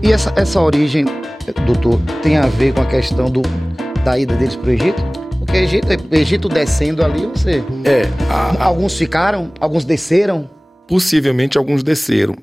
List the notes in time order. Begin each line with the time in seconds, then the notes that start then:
0.04 C2 C3 G3 C#4 D#4 A4, kick, closed hi-hat
0.18 D4 E4 A#4, closed hi-hat
0.38 A#3 D4 E4, kick, closed hi-hat
0.55 E2, muted hollow-body jazz guitar stroke, closed hi-hat
0.72 muted hollow-body jazz guitar stroke, snare, closed hi-hat
0.90 muted hollow-body jazz guitar stroke, closed hi-hat
1.06 A#3 D4 E4 C5, closed hi-hat
1.23 D4 E4 C5, snare, closed hi-hat
1.40 D4 E4, muted hollow-body jazz guitar stroke, muted fingered electric bass stroke, closed hi-hat
1.56 D#2 C3 G3 D4 E4 A#4, kick, closed hi-hat
1.74 A#3 D4 E4, muted hollow-body jazz guitar stroke, kick, closed hi-hat
1.91 E2, muted hollow-body jazz guitar stroke, kick, snare, closed hi-hat
2.07 C#4 D4 D#4 E4 A4, snare, closed hi-hat
2.20 D4 E4 A#4
2.25 E2 C3 G3, snare, closed hi-hat
2.42 A#1 D4 E4, muted hollow-body jazz guitar stroke, snare, open hi-hat
2.58 B1, muted hollow-body jazz guitar stroke, snare, closed hi-hat
2.75 C2 C3 G3 D4 E4 A#4, kick, closed hi-hat
2.94 D4 E4
3.11 A#3 D4 E4, kick, closed hi-hat
3.27 muted hollow-body jazz guitar stroke, muted fingered electric bass stroke, closed hi-hat
3.44 E2, muted hollow-body jazz guitar stroke, snare, closed hi-hat
3.62 muted hollow-body jazz guitar stroke
3.78 A#3 D4 E4 C5, closed hi-hat
3.96 C2 D4 E4 C5, kick, snare
4.12 D4 E4, muted hollow-body jazz guitar stroke, closed hi-hat
4.28 E2 C3 G3 D4 E4 A#4, kick, snare
4.46 A#3 D4 E4, muted hollow-body jazz guitar stroke, closed hi-hat
4.63 C2, muted hollow-body jazz guitar stroke, snare
4.79 D4 E4 A#4, snare, closed hi-hat
4.98 C3 G3, kick
5.14 D4 E4, muted hollow-body jazz guitar stroke, closed hi-hat
5.31 B1, muted hollow-body jazz guitar stroke, closed hi-hat
5.48 C2 C3 G3 D4 E4 A#4, kick, closed hi-hat
5.66 D4 E4
5.82 A#3 D4 E4, kick, closed hi-hat
5.99 muted hollow-body jazz guitar stroke, muted fingered electric bass stroke, closed hi-hat
6.15 E2, muted hollow-body jazz guitar stroke, snare, closed hi-hat
6.33 muted hollow-body jazz guitar stroke
6.50 A#3 D4 E4 C5, closed hi-hat
6.67 C2 D4 E4 C5, kick, snare
6.83 D4 E4, muted hollow-body jazz guitar stroke, closed hi-hat
7.01 E2 C3 G3 D4 E4 A#4, kick
7.17 A#3 D4 E4, muted hollow-body jazz guitar stroke, closed hi-hat
7.34 C2, muted hollow-body jazz guitar stroke, kick, snare
7.51 D4 E4, muted hollow-body jazz guitar stroke, snare, closed hi-hat
7.68 C3 G3, muted hollow-body jazz guitar stroke
7.85 D4 E4 A#4, snare, closed hi-hat
8.03 B1, muted hollow-body jazz guitar stroke, snare, closed hi-hat
8.18 C2 A#3 D4 E4, kick, crash
8.23 A#4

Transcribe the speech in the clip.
E essa, essa origem, doutor, tem a ver com a questão do, da ida deles para o Egito? Porque Egito, Egito descendo ali, você. É, a- Alguns ficaram, alguns desceram. Possivelmente alguns desceram.